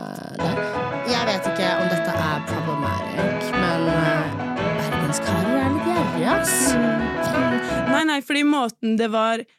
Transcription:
0.39 E1 E2 B2 E3 G#3 B3 E4 B4 E5 G#5
0.56 E2 B2 E3 G#3 B3 E4 B4 E5 B5, muted upright bass stroke
0.73 E1 E2 C#3 E3 G#3 B3 E4 B4 E5 G#5
0.91 E2 C#3 E3 G#3 B3 C#4 E4 B4 E5 G#5, muted upright bass stroke
1.09 E1 E2 B2 E3 G#3 B3 E4 B4 E5 G#5
1.27 E2 B2 E3 G#3 B3 C#4 E4 B4 E5 G#5
1.44 B1 E2 C#3 E3 G#3 B3 E4 B4 E5 G#5
1.61 G#1 E2 C#3 E3 G#3 B3 E4 B4 E5 G#5
1.79 A1 A2 E3 A3 C#4 E4 C#5 E5 A5
1.96 E2 A2 E3 A3 C#4 E4 C#5 E5 A5
2.13 F#2 A2 E3 F#3 A3 C#4 E4 C#5 E5 G#5
2.30 A2 F#3 C#4 E4 C#5 E5 A5
2.35 A3
2.47 A2 E3 A3 C#4 E4 C#5 E5 A5
2.65 A2 E3 C#4 E4 C#5 E5 B5, muted upright bass stroke
2.70 A3
2.82 F#2 A2 E3 F#3 A3 C#4 C#5 E5 B5
2.87 E4
2.99 A2 F#3 C#4 E4 C#5 E5 A5
3.04 A3
3.17 E1 E2 B2 E3 G#3 B3 E4 B4 E5 G#5
3.35 E2 B2 E3 G#3 B3 E4 B4 E5 G#5, muted upright bass stroke
3.51 B1 E2 C#3 E3 G#3 B3 B4 E5 G#5
3.55 B3 E4
3.69 E2 B2 E3 G#3 B3 C#4 E4 B4 E5 G#5
3.86 C#2 E2 B2 D3 E3 G#3 B3 E4 B4 E5 G#5
4.04 E2 D3 E3 G#3 B3 E4 B4 E5 G#5, muted upright bass stroke
4.21 G#1 E2 C#3 E3 G#3 B3 E4 B4 E5 G#5
4.38 E2 B2 E3 G#3 B3 E4 B4 E5 F#5, muted upright bass stroke
4.56 A1 A2 E3 G#3 A3 C#4 E4 C#5 E5 A5
4.73 A2 E3 A3 C#4 E4 C#5 E5 A5, muted upright bass stroke
4.91 E2 A2 E3 F#3 A3 B3 C#4 E4 C#5 E5 A5
5.08 A2 E3 A3 C#4 E4 C#5 E5 A5, muted upright bass stroke
5.25 F#2 A2 E3 G3 A3 C#4 E4 C#5 E5 A5
5.42 A2 G3 A3 C#4 E4 C#5 E5 G#5, muted upright bass stroke
5.60 F#2 A2 E3 F#3 A3 C#4 E4 C#5 E5 B5
5.77 A2 E3 A3 C#4 E4 C#5 E5 A5
5.95 E1 E2 B2 E3 G#3 B3 E4 B4 E5 G#5
6.12 E2 B2 E3 G#3 B3 E4 B4 E5 G#5
6.30 B1 E2 C#3 E3 G#3 B3 E4 B4 E5 G#5
6.46 E2 B2 E3 G#3 B3 E4 F#4 B4 E5 G#5, muted upright bass stroke
6.64 C#2 E2 B2 D3 E3 G#3 B3 E4 B4 E5 G#5
6.81 E2 D3 E3 G#3 B3 E4 B4 E5 G#5, muted upright bass stroke
6.98 D2 E2 C#3 E3 G#3 B3 E4 F#4 B4 E5 G#5
7.15 E2 B2 E3 G#3 B3 E4 B4 E5 G#5, muted upright bass stroke
7.33 E1 E2 B2 E3 G#3 B3 E4 B4 E5 G#5
7.50 E2 B2 E3 G#3 B3 E4 F#4 B4 E5 G#5, muted upright bass stroke
7.68 B1 E2 C#3 E3 G#3 B3 E4 B4 E5 G#5
7.85 E2 B2 E3 G#3 B3 E4 B4 E5 G#5, muted upright bass stroke

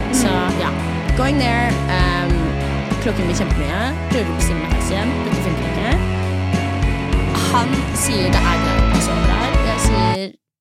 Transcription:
Already playing: A1 A2 E3 G#3 C#4 C#5 E5
0.19 C#4 E4, open hi-hat
0.48 E2 G#3 C#5, snare, open hi-hat
0.64 snare
0.79 E3 E4 B4, open hi-hat
1.08 C#2 C#3 E5, kick, open hi-hat
1.39 open hi-hat
1.69 C#3 C#4 C#5, snare, open hi-hat
2.00 C#3 C#4 B4, kick, open hi-hat
2.30 C#2 G#3 C#5, kick, open hi-hat
2.60 C#4 E4, open hi-hat
2.90 G#1 G#3 C#5, snare, open hi-hat
3.20 C#3 E4 B4, open hi-hat
3.50 E2 E3 E5, kick, open hi-hat
3.81 open hi-hat
4.10 E3 B3 C#5, snare, open hi-hat
4.40 E3 B3 B4, kick, open hi-hat
4.70 E2 G#3 C#5, kick, open hi-hat
4.87 snare
5.01 B3 E4, open hi-hat
5.31 B1 G#3 C#5, snare, open hi-hat
5.48 snare
5.61 E3 E4 B4, open hi-hat
5.91 F#2 E5, kick, open hi-hat
6.23 open hi-hat
6.52 C#3 A3 C#5, snare, open hi-hat
6.82 C#3 A3 B4, kick, open hi-hat
7.12 F#2 E3 C#5, kick, open hi-hat
7.28 snare
7.42 A3 C#4, open hi-hat
7.73 C#2 E3 C#5, snare, open hi-hat
7.88 E1, snare
8.03 F#1 C#3 C#4 B4, open hi-hat
8.19 G#1
8.32 A1 A2 E3 A3 C#4 E4 B4 E5, kick, crash, tambourine
8.62 A2 E3 A3 C#4 E4, tambourine
8.77 E3 A3, kick
8.91 A2 E3 A3 C#4 E4 A4 D#5, snare, open hi-hat, tambourine
9.07 E3 A3 C#4 E4
9.23 A2 E3 A3 B4, muted overdriven electric guitar stroke, kick, tambourine
9.38 A3 C#4 E4, snare
9.53 A4 C#5, kick, open hi-hat, tambourine
9.68 E3 A3 C#4 E4
9.83 A2 E3 A3 C#4 E4 A4, kick
9.98 A3 C#4 E4
10.02 E3

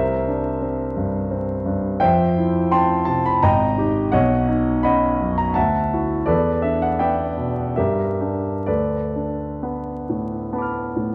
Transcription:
Already playing: C2 A#4 C5 E5
0.28 D4
0.62 C4
0.97 G2
1.30 C4
1.66 G2
2.00 F2 C5 E5 G5
2.38 E4
2.72 C4 G5 A5 C6
3.05 C3 A5
3.26 B5
3.43 G#1 D#5 G5 A#5
3.78 D#4 G4
4.12 B1 C#5 D#5 F#5
4.49 D#4
4.83 C#4 D#5 F#5 B5
5.21 F#2
5.38 A#5
5.54 D2 E5 F#5 A5
5.93 E4 F#4
6.26 E2 A4 B4 D5
6.62 D4 E5
6.82 F#5
6.99 B3 D5 E5 G5
7.37 B2
7.76 G2 G4 A#4 E5
8.20 D4 G4
8.66 D2 A4 B4 D5
9.16 D4
9.63 B3
10.09 A2
10.53 B3 A5 B5
10.59 D6 F6
10.96 A2

